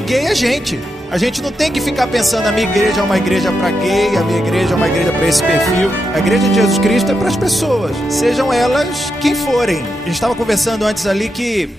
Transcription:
X:1
M:3/4
L:1/16
Q:1/4=115
K:D
V:1 name="Violin"
c4 d4 z4 | z B c2 d2 e2 f2 d2 | B8- B2 z2 | z A c2 d2 e2 f2 d2 |
G8- G2 z2 | D12- | D12 |]
V:2 name="Cello"
F4 F2 G2 A2 F2 | z B, C2 D2 E2 F2 D2 | B,8- B,2 z2 | z A, C2 D2 E2 F2 D2 |
G,8- G,2 z2 | D12- | D12 |]
V:3 name="Grand piano"
D,,2 [A,DF]4 [A,DF]4 [A,DF]2 | D,, A, D F A d f A B,,, B, D F | G,, B, D G B d g B A,, A, C G | D,, A, D F A d f A B,,, B, D F |
G,, B, D E B d e B A,, A, C E | [D,,D,A,DFd]12- | [D,,D,A,DFd]12 |]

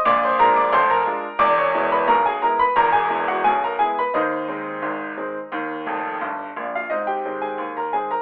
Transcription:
X:1
M:2/4
L:1/16
Q:1/4=88
K:Ab
V:1 name="Grand piano"
[=d=d'] [cc'] [Bb] [dd'] [cc'] [Bb]3 | [=d=d'] [_d_d']2 [=B=b] [_B_b] [^G^g] [Bb] [=B=b] | [Bb] [^G^g]2 [_G_g] [^G^g] [Bb] [Gg] [=B=b] | [Ece]8- |
[Ece]4 z3 [Ff] | [Ee] [Gg]2 [Aa]2 [Bb] [Aa] [Bb] |]
V:2 name="Grand piano" clef=bass
[B,,,B,,]2 [A,=DF]2 [F,,,F,,]2 [A,DF]2 | [=E,,,=E,,]2 [^G,=B,=E]2 [=B,,,=B,,]2 [G,B,E]2 | [=E,,,=E,,]2 [^G,=B,=E]2 [=B,,,=B,,]2 [G,B,E]2 | [E,,E,]2 [E,A,C]2 [A,,,A,,]2 [E,A,C]2 |
[E,,E,]2 [F,,,F,,]2 [G,,,G,,]2 [B,,,B,,]2 | [A,,C]2 [E,A,C]2 E,,2 [E,A,C]2 |]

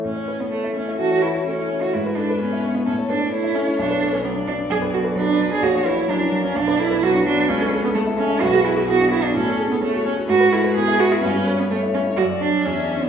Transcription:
X:1
M:4/4
L:1/16
Q:1/4=128
K:A
V:1 name="Violin"
z8 A4 c4 | B8 A4 c4- | c4 d8 B4 | c4 ^A4 d4 B4- |
B4 A4 B4 G4 | A4 c4 B8- | B4 c4 d4 e4 |]
V:2 name="Grand piano"
A,, c B c A, E A, E E, c B c A, E A, E | G,, B A B B, E B, E A,, c B c A, E A, E | B,,, B A B F, D F, D F,, B A B F, D F, D | ^A,,, c B c F, C F, C B,,, B =A B F, D F, D |
C,, A G A A, E A, E B,,, G F G B, D B, D | A,, A G A C F C F G,, B A B B, E B, E | =G,, c B c A, E A, E F,, d c d E,, d c d |]
V:3 name="Cello"
C3 B, A,2 C2 F2 E2 C3 F | E2 D2 C3 B, C2 D2 E2 C2 | D3 C B,2 D2 G2 F2 D3 G | F2 E2 D3 C D2 E2 F2 D2 |
C3 B, A,2 C2 F2 E2 F2 E D | C3 B, A,2 C2 F2 E2 G2 F E | C3 B, A,2 C2 F2 D2 C3 B, |]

